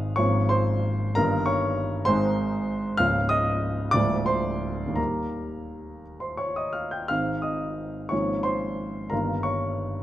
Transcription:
0.00 0.15 G#1 medium
0.00 0.15 G#2 medium
0.00 0.14 D#3 soft
0.00 0.14 G#3 medium
0.00 0.15 C4 soft
0.00 0.13 D#5 medium
0.00 0.20 F5 medium
0.00 0.17 D#6 medium
0.00 0.20 F6 loud
0.16 1.14 G#1 medium
0.16 1.13 G#2 medium
0.16 1.12 F3 medium
0.16 1.13 A#3 soft
0.16 1.13 C#4 medium
0.16 0.48 C#5 medium
0.16 0.50 C#6 loud
0.49 1.12 C5 medium
0.49 1.15 C6 loud
1.15 2.04 G1 medium
1.15 2.04 G2 medium
1.15 2.03 D#3 medium
1.15 2.03 A#3 soft
1.15 2.04 D#4 soft
1.15 1.45 A#4 medium
1.15 1.46 A#5 loud
1.46 2.02 C#5 medium
1.46 2.06 C#6 medium
2.05 2.96 G#1 medium
2.05 2.96 G#2 medium
2.05 2.95 D#3 medium
2.05 2.95 G#3 medium
2.05 2.94 C5 medium
2.05 2.98 C6 loud
2.09 2.96 D#4 medium
2.97 3.92 C#1 medium
2.97 3.92 C#2 medium
2.97 3.91 F3 medium
2.97 3.91 A#3 soft
2.97 3.92 C#4 medium
2.97 3.28 F5 medium
2.97 3.30 F6 loud
3.29 3.91 D#5 medium
3.29 3.94 D#6 loud
3.91 4.94 D1 medium
3.91 4.94 D2 medium
3.91 4.94 F3 soft
3.91 4.94 G#3 medium
3.91 4.25 D5 medium
3.91 4.26 D6 loud
3.96 4.94 A#3 soft
4.26 4.93 C5 medium
4.26 4.96 C6 medium
4.87 7.01 D#2 soft
4.94 7.05 D#3 soft
4.94 7.05 G3 soft
4.94 7.06 A#3 soft
4.94 6.00 A#4 soft
4.94 6.03 A#5 medium
6.20 6.38 C5 soft
6.20 6.38 C6 medium
6.37 6.55 C#5 medium
6.37 6.56 C#6 medium
6.56 6.74 D#5 medium
6.56 6.75 D#6 medium
6.73 6.91 F5 soft
6.73 6.92 F6 medium
6.91 7.09 G5 soft
6.91 7.09 G6 medium
7.08 8.09 G#1 soft
7.08 8.09 G#2 soft
7.08 8.08 D#3 soft
7.08 8.08 G#3 soft
7.08 8.08 C4 soft
7.08 7.42 F5 medium
7.08 7.43 F6 medium
7.42 8.07 D#5 medium
7.42 8.10 D#6 medium
8.09 9.08 G#1 medium
8.09 9.09 G#2 soft
8.09 9.07 F3 soft
8.09 9.07 A#3 soft
8.09 9.08 C#4 soft
8.09 8.42 C#5 medium
8.09 8.44 C#6 medium
8.43 9.07 C5 medium
8.43 9.10 C6 medium
9.10 10.02 G1 medium
9.10 10.02 G2 soft
9.10 10.02 D#3 soft
9.10 10.02 A#3 soft
9.10 10.02 D#4 soft
9.10 9.42 A#4 medium
9.10 9.44 A#5 medium
9.43 10.02 C#5 medium
9.43 10.02 C#6 medium

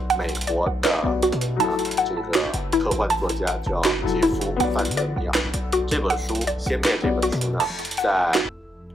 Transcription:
0.00 0.63 B1 loud
0.00 0.98 B3 medium
0.00 1.00 F#4 medium
0.00 1.22 F#4 medium
0.00 0.83 B4 medium
0.00 0.46 D5 medium
0.00 1.02 D5 medium
0.10 1.60 F#5 loud
0.10 closed hi-hat medium
0.29 closed hi-hat medium
0.35 closed hi-hat medium
0.41 closed hi-hat medium
0.47 1.60 D5 medium
0.47 closed hi-hat medium
0.66 0.84 B1 loud
0.84 1.60 B4 medium
0.84 snare loud
0.84 clap medium
0.84 closed hi-hat medium
1.02 1.31 B1 loud
1.02 1.59 B3 medium
1.02 1.60 F#4 medium
1.02 1.61 D5 medium
1.22 1.60 F#4 medium
1.22 closed hi-hat medium
1.32 1.59 B2 loud
1.32 closed hi-hat soft
1.41 closed hi-hat medium
1.56 3.98 F#3 medium
1.56 4.00 E4 medium
1.56 3.09 A5 loud
1.56 closed hi-hat medium
1.64 4.02 A4 medium
1.79 closed hi-hat medium
1.85 closed hi-hat medium
1.91 closed hi-hat medium
1.97 3.47 F#5 medium
1.97 closed hi-hat medium
2.34 3.84 F#4 medium
2.34 snare loud
2.34 clap medium
2.34 closed hi-hat medium
2.54 2.90 F#1 loud
2.54 closed hi-hat medium
2.72 4.22 E4 loud
2.72 closed hi-hat medium
2.91 3.63 A1 loud
2.91 closed hi-hat medium
3.10 4.60 A5 loud
3.10 closed hi-hat medium
3.29 closed hi-hat medium
3.47 4.59 F#5 medium
3.47 closed hi-hat medium
3.66 4.02 F#1 loud
3.84 4.60 F#4 medium
3.84 snare loud
3.84 clap medium
3.84 closed hi-hat medium
4.02 4.31 E1 loud
4.02 4.59 F#3 medium
4.02 4.60 E4 medium
4.02 4.61 A4 medium
4.23 4.60 E4 medium
4.23 closed hi-hat medium
4.32 4.59 F#1 loud
4.41 closed hi-hat medium
4.56 4.90 B1 loud
4.56 6.98 B3 medium
4.56 7.00 F#4 medium
4.56 6.09 F#5 loud
4.56 closed hi-hat medium
4.64 7.02 D5 medium
4.79 closed hi-hat medium
4.85 5.15 D3 loud
4.85 closed hi-hat medium
4.91 closed hi-hat medium
4.97 6.46 D5 medium
4.97 closed hi-hat medium
5.16 5.52 B1 loud
5.34 6.83 B4 medium
5.34 snare loud
5.34 clap medium
5.34 closed hi-hat medium
5.54 5.90 B1 loud
5.54 closed hi-hat medium
5.72 7.22 F#4 medium
5.72 closed hi-hat medium
5.91 6.63 B1 loud
5.91 closed hi-hat medium
6.10 7.60 F#5 loud
6.10 closed hi-hat medium
6.29 closed hi-hat medium
6.35 closed hi-hat medium
6.41 closed hi-hat medium
6.47 7.60 D5 medium
6.47 closed hi-hat medium
6.66 6.84 B1 loud
6.84 7.60 B4 medium
6.84 snare loud
6.84 clap medium
6.84 closed hi-hat medium
7.02 7.31 B1 loud
7.02 7.59 B3 medium
7.02 7.60 F#4 medium
7.02 7.61 D5 medium
7.22 7.60 F#4 medium
7.22 closed hi-hat medium
7.32 7.59 B2 loud
7.32 closed hi-hat soft
7.41 closed hi-hat medium
7.60 8.49 A5 loud
7.60 closed hi-hat medium
7.60 crash medium
7.79 closed hi-hat medium
7.85 closed hi-hat medium
7.91 closed hi-hat medium
7.97 8.49 F#5 medium
7.97 closed hi-hat medium
8.34 8.49 F#4 medium
8.34 snare loud
8.34 clap medium
8.34 closed hi-hat medium

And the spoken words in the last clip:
美国的。啊，这个科幻作家叫杰夫·范德米尔。这本书《先灭》这本书呢，在